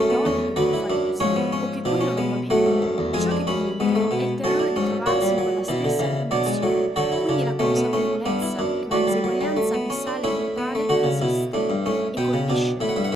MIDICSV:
0, 0, Header, 1, 2, 480
1, 0, Start_track
1, 0, Tempo, 638298
1, 913, Time_signature, 3, 2, 24, 8
1, 5718, Tempo, 659341
1, 8118, Tempo, 635593
1, 9814, End_track
2, 0, Start_track
2, 0, Title_t, "Harpsichord"
2, 0, Program_c, 0, 6
2, 0, Note_on_c, 0, 42, 76
2, 0, Note_on_c, 0, 57, 83
2, 0, Note_on_c, 0, 69, 80
2, 76, Note_on_c, 0, 59, 95
2, 101, Note_off_c, 0, 42, 0
2, 191, Note_on_c, 0, 40, 79
2, 192, Note_off_c, 0, 59, 0
2, 195, Note_on_c, 0, 61, 90
2, 340, Note_off_c, 0, 40, 0
2, 343, Note_off_c, 0, 61, 0
2, 417, Note_off_c, 0, 69, 0
2, 418, Note_off_c, 0, 57, 0
2, 423, Note_on_c, 0, 54, 70
2, 423, Note_on_c, 0, 71, 73
2, 425, Note_on_c, 0, 62, 88
2, 431, Note_on_c, 0, 38, 77
2, 546, Note_off_c, 0, 62, 0
2, 550, Note_on_c, 0, 64, 85
2, 580, Note_off_c, 0, 38, 0
2, 668, Note_off_c, 0, 64, 0
2, 673, Note_on_c, 0, 42, 80
2, 674, Note_on_c, 0, 62, 98
2, 822, Note_off_c, 0, 42, 0
2, 822, Note_off_c, 0, 62, 0
2, 893, Note_off_c, 0, 54, 0
2, 893, Note_off_c, 0, 71, 0
2, 904, Note_on_c, 0, 73, 78
2, 905, Note_on_c, 0, 61, 94
2, 906, Note_on_c, 0, 44, 75
2, 906, Note_on_c, 0, 53, 76
2, 1023, Note_on_c, 0, 59, 81
2, 1025, Note_off_c, 0, 61, 0
2, 1144, Note_off_c, 0, 59, 0
2, 1147, Note_on_c, 0, 61, 84
2, 1299, Note_off_c, 0, 61, 0
2, 1377, Note_off_c, 0, 44, 0
2, 1377, Note_off_c, 0, 53, 0
2, 1393, Note_on_c, 0, 47, 73
2, 1395, Note_on_c, 0, 53, 73
2, 1396, Note_on_c, 0, 62, 92
2, 1508, Note_on_c, 0, 61, 91
2, 1514, Note_off_c, 0, 62, 0
2, 1546, Note_off_c, 0, 53, 0
2, 1631, Note_off_c, 0, 61, 0
2, 1635, Note_on_c, 0, 56, 71
2, 1638, Note_on_c, 0, 59, 84
2, 1787, Note_off_c, 0, 56, 0
2, 1789, Note_off_c, 0, 59, 0
2, 1848, Note_off_c, 0, 73, 0
2, 1866, Note_off_c, 0, 47, 0
2, 1881, Note_on_c, 0, 54, 72
2, 1884, Note_on_c, 0, 45, 72
2, 1884, Note_on_c, 0, 57, 79
2, 1885, Note_on_c, 0, 78, 72
2, 2001, Note_off_c, 0, 45, 0
2, 2002, Note_on_c, 0, 44, 67
2, 2121, Note_off_c, 0, 44, 0
2, 2122, Note_on_c, 0, 42, 70
2, 2241, Note_on_c, 0, 40, 69
2, 2242, Note_off_c, 0, 42, 0
2, 2355, Note_off_c, 0, 54, 0
2, 2357, Note_off_c, 0, 57, 0
2, 2357, Note_off_c, 0, 78, 0
2, 2358, Note_on_c, 0, 41, 62
2, 2361, Note_on_c, 0, 65, 78
2, 2361, Note_on_c, 0, 80, 64
2, 2362, Note_on_c, 0, 56, 71
2, 2363, Note_off_c, 0, 40, 0
2, 2485, Note_off_c, 0, 65, 0
2, 2489, Note_on_c, 0, 62, 72
2, 2513, Note_off_c, 0, 41, 0
2, 2515, Note_off_c, 0, 80, 0
2, 2609, Note_off_c, 0, 62, 0
2, 2610, Note_on_c, 0, 42, 63
2, 2611, Note_on_c, 0, 83, 65
2, 2612, Note_on_c, 0, 61, 68
2, 2762, Note_off_c, 0, 42, 0
2, 2763, Note_off_c, 0, 61, 0
2, 2838, Note_off_c, 0, 56, 0
2, 2858, Note_on_c, 0, 44, 64
2, 2861, Note_on_c, 0, 59, 77
2, 2862, Note_on_c, 0, 56, 61
2, 2973, Note_on_c, 0, 57, 75
2, 2975, Note_off_c, 0, 59, 0
2, 3007, Note_off_c, 0, 44, 0
2, 3090, Note_on_c, 0, 47, 73
2, 3092, Note_off_c, 0, 57, 0
2, 3094, Note_on_c, 0, 59, 67
2, 3241, Note_off_c, 0, 47, 0
2, 3244, Note_off_c, 0, 59, 0
2, 3314, Note_off_c, 0, 83, 0
2, 3326, Note_off_c, 0, 56, 0
2, 3337, Note_on_c, 0, 45, 59
2, 3337, Note_on_c, 0, 54, 67
2, 3342, Note_on_c, 0, 61, 73
2, 3342, Note_on_c, 0, 81, 65
2, 3454, Note_on_c, 0, 62, 73
2, 3456, Note_off_c, 0, 61, 0
2, 3485, Note_off_c, 0, 45, 0
2, 3571, Note_off_c, 0, 62, 0
2, 3581, Note_on_c, 0, 44, 69
2, 3581, Note_on_c, 0, 61, 77
2, 3726, Note_off_c, 0, 44, 0
2, 3727, Note_off_c, 0, 61, 0
2, 3799, Note_off_c, 0, 54, 0
2, 3802, Note_off_c, 0, 81, 0
2, 3805, Note_on_c, 0, 58, 77
2, 3807, Note_on_c, 0, 46, 64
2, 3808, Note_on_c, 0, 73, 70
2, 3809, Note_on_c, 0, 66, 69
2, 3924, Note_off_c, 0, 58, 0
2, 3925, Note_on_c, 0, 55, 76
2, 4043, Note_off_c, 0, 55, 0
2, 4046, Note_on_c, 0, 54, 81
2, 4194, Note_off_c, 0, 54, 0
2, 4270, Note_off_c, 0, 46, 0
2, 4272, Note_off_c, 0, 66, 0
2, 4272, Note_on_c, 0, 64, 71
2, 4274, Note_on_c, 0, 52, 73
2, 4276, Note_on_c, 0, 47, 76
2, 4395, Note_on_c, 0, 50, 88
2, 4397, Note_off_c, 0, 52, 0
2, 4428, Note_off_c, 0, 47, 0
2, 4506, Note_on_c, 0, 52, 84
2, 4510, Note_on_c, 0, 49, 74
2, 4517, Note_off_c, 0, 50, 0
2, 4661, Note_off_c, 0, 52, 0
2, 4663, Note_off_c, 0, 49, 0
2, 4734, Note_off_c, 0, 73, 0
2, 4743, Note_off_c, 0, 64, 0
2, 4745, Note_on_c, 0, 47, 79
2, 4747, Note_on_c, 0, 74, 77
2, 4748, Note_on_c, 0, 54, 76
2, 4751, Note_on_c, 0, 62, 69
2, 4859, Note_on_c, 0, 56, 82
2, 4872, Note_off_c, 0, 54, 0
2, 4899, Note_off_c, 0, 47, 0
2, 4983, Note_on_c, 0, 45, 72
2, 4986, Note_off_c, 0, 56, 0
2, 4986, Note_on_c, 0, 54, 91
2, 5136, Note_off_c, 0, 45, 0
2, 5138, Note_off_c, 0, 54, 0
2, 5216, Note_off_c, 0, 74, 0
2, 5218, Note_off_c, 0, 62, 0
2, 5234, Note_on_c, 0, 69, 79
2, 5235, Note_on_c, 0, 54, 79
2, 5236, Note_on_c, 0, 66, 92
2, 5237, Note_on_c, 0, 50, 83
2, 5353, Note_off_c, 0, 66, 0
2, 5353, Note_on_c, 0, 64, 91
2, 5386, Note_off_c, 0, 50, 0
2, 5472, Note_off_c, 0, 64, 0
2, 5480, Note_on_c, 0, 49, 74
2, 5481, Note_on_c, 0, 62, 87
2, 5629, Note_off_c, 0, 49, 0
2, 5630, Note_off_c, 0, 62, 0
2, 5703, Note_off_c, 0, 54, 0
2, 5709, Note_on_c, 0, 57, 82
2, 5710, Note_on_c, 0, 47, 80
2, 5714, Note_on_c, 0, 61, 88
2, 5831, Note_off_c, 0, 61, 0
2, 5835, Note_on_c, 0, 59, 87
2, 5859, Note_off_c, 0, 47, 0
2, 5950, Note_off_c, 0, 59, 0
2, 5956, Note_on_c, 0, 61, 94
2, 5959, Note_on_c, 0, 45, 83
2, 6102, Note_off_c, 0, 61, 0
2, 6104, Note_off_c, 0, 45, 0
2, 6172, Note_off_c, 0, 57, 0
2, 6192, Note_on_c, 0, 59, 74
2, 6193, Note_on_c, 0, 62, 84
2, 6194, Note_on_c, 0, 43, 75
2, 6307, Note_off_c, 0, 62, 0
2, 6312, Note_on_c, 0, 64, 82
2, 6340, Note_off_c, 0, 43, 0
2, 6426, Note_off_c, 0, 64, 0
2, 6434, Note_on_c, 0, 62, 82
2, 6435, Note_on_c, 0, 42, 76
2, 6582, Note_off_c, 0, 42, 0
2, 6582, Note_off_c, 0, 62, 0
2, 6637, Note_off_c, 0, 69, 0
2, 6655, Note_off_c, 0, 59, 0
2, 6670, Note_on_c, 0, 57, 77
2, 6670, Note_on_c, 0, 66, 74
2, 6674, Note_on_c, 0, 45, 75
2, 6674, Note_on_c, 0, 74, 77
2, 6787, Note_off_c, 0, 57, 0
2, 6787, Note_on_c, 0, 55, 65
2, 6907, Note_off_c, 0, 55, 0
2, 6909, Note_on_c, 0, 54, 72
2, 7029, Note_off_c, 0, 54, 0
2, 7031, Note_on_c, 0, 55, 68
2, 7146, Note_on_c, 0, 57, 69
2, 7150, Note_off_c, 0, 55, 0
2, 7269, Note_off_c, 0, 57, 0
2, 7272, Note_on_c, 0, 59, 76
2, 7389, Note_on_c, 0, 61, 74
2, 7392, Note_off_c, 0, 59, 0
2, 7511, Note_off_c, 0, 61, 0
2, 7512, Note_on_c, 0, 62, 67
2, 7612, Note_off_c, 0, 66, 0
2, 7614, Note_off_c, 0, 45, 0
2, 7614, Note_off_c, 0, 74, 0
2, 7633, Note_off_c, 0, 62, 0
2, 7634, Note_on_c, 0, 64, 69
2, 7635, Note_on_c, 0, 61, 72
2, 7636, Note_on_c, 0, 45, 62
2, 7638, Note_on_c, 0, 76, 72
2, 7786, Note_off_c, 0, 61, 0
2, 7882, Note_on_c, 0, 59, 77
2, 7998, Note_off_c, 0, 59, 0
2, 8009, Note_on_c, 0, 57, 69
2, 8102, Note_off_c, 0, 64, 0
2, 8103, Note_off_c, 0, 45, 0
2, 8104, Note_off_c, 0, 76, 0
2, 8111, Note_on_c, 0, 66, 75
2, 8115, Note_on_c, 0, 50, 88
2, 8116, Note_on_c, 0, 78, 73
2, 8120, Note_off_c, 0, 57, 0
2, 8222, Note_on_c, 0, 49, 93
2, 8236, Note_off_c, 0, 50, 0
2, 8265, Note_off_c, 0, 66, 0
2, 8350, Note_off_c, 0, 49, 0
2, 8356, Note_on_c, 0, 47, 90
2, 8357, Note_on_c, 0, 64, 68
2, 8508, Note_off_c, 0, 47, 0
2, 8509, Note_off_c, 0, 64, 0
2, 8597, Note_on_c, 0, 45, 94
2, 8601, Note_on_c, 0, 62, 73
2, 8718, Note_off_c, 0, 45, 0
2, 8719, Note_on_c, 0, 43, 92
2, 8752, Note_off_c, 0, 62, 0
2, 8839, Note_off_c, 0, 43, 0
2, 8842, Note_on_c, 0, 61, 72
2, 8844, Note_on_c, 0, 45, 83
2, 8992, Note_off_c, 0, 61, 0
2, 8993, Note_off_c, 0, 45, 0
2, 9055, Note_off_c, 0, 78, 0
2, 9078, Note_on_c, 0, 47, 92
2, 9079, Note_on_c, 0, 79, 77
2, 9080, Note_on_c, 0, 59, 69
2, 9198, Note_off_c, 0, 47, 0
2, 9201, Note_on_c, 0, 49, 90
2, 9230, Note_off_c, 0, 59, 0
2, 9319, Note_off_c, 0, 49, 0
2, 9323, Note_on_c, 0, 62, 75
2, 9325, Note_on_c, 0, 47, 103
2, 9471, Note_off_c, 0, 62, 0
2, 9472, Note_off_c, 0, 47, 0
2, 9544, Note_off_c, 0, 79, 0
2, 9557, Note_on_c, 0, 45, 97
2, 9561, Note_on_c, 0, 76, 77
2, 9562, Note_on_c, 0, 64, 76
2, 9620, Note_on_c, 0, 78, 70
2, 9621, Note_off_c, 0, 76, 0
2, 9675, Note_off_c, 0, 45, 0
2, 9675, Note_on_c, 0, 76, 76
2, 9676, Note_on_c, 0, 43, 101
2, 9680, Note_off_c, 0, 78, 0
2, 9737, Note_off_c, 0, 76, 0
2, 9737, Note_on_c, 0, 78, 82
2, 9794, Note_off_c, 0, 43, 0
2, 9798, Note_off_c, 0, 78, 0
2, 9814, Note_off_c, 0, 64, 0
2, 9814, End_track
0, 0, End_of_file